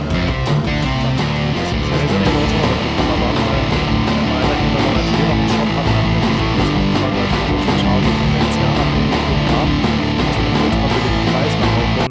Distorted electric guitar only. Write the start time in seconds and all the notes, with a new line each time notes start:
0.13 F2 F3
0.30 C3 C4
0.47 D2
0.66 D3 D4
0.83 C3 C4
1.18 D2 D3
1.53 F2 F3
1.72 D2 D3
2.08 G2 G3
2.24 D2 A2 D3
2.43 A2 D3
2.60 D2 A2 D3
2.78 A2 D3
2.83 D2
2.97 D2 A2 D3
3.14 D2 A2 D3
3.32 D2 A2
3.36 D3
3.52 A2 D3
3.68 D2 A2 D3
3.88 A2 D3
4.05 D2 A2 D3
4.24 D2 A2 D3
4.41 D2 A2 D3
4.60 D2 A2 D3
4.75 D2 A2 D3
4.94 A2 E3 A3
5.11 A2 E3
5.16 A3
5.29 E3 A3
5.48 A2 E3 A3
5.67 A2 E3 A3
5.85 A2 E3 A3
6.04 A2 E3 A3
6.20 A2 E3 A3
6.38 E3 A3
6.55 G2 D3 G3
6.75 D3 G3
6.95 G2 D3 G3
7.12 G2 D3 G3
7.30 G2 D3 G3
7.46 G2 D3 G3
7.65 G2 D3
7.69 G3
7.83 D3 G3
8.01 D2 A2
8.05 D3
8.21 A2 D3
8.39 D2 A2 D3
8.55 A2 D3
8.60 D2
8.74 D2 A2
8.78 D3
8.92 A2 D3
8.96 D2
9.09 D2 A2 D3
9.28 D3
9.32 A2
9.45 D2 A2 D3
9.64 A2 D3
9.80 D2 A2 D3
9.98 A2 D3
10.03 D2
10.18 D2 A2 D3
10.35 A2 D3
10.39 D2
10.52 D2 A2 D3
10.69 A2 E3 A3
10.87 A2 E3
10.92 A3
11.06 E3 A3
11.24 A2 E3 A3
11.41 A2 E3 A3
11.60 A2 E3 A3
11.78 A2 E3 A3
11.96 A2 E3 A3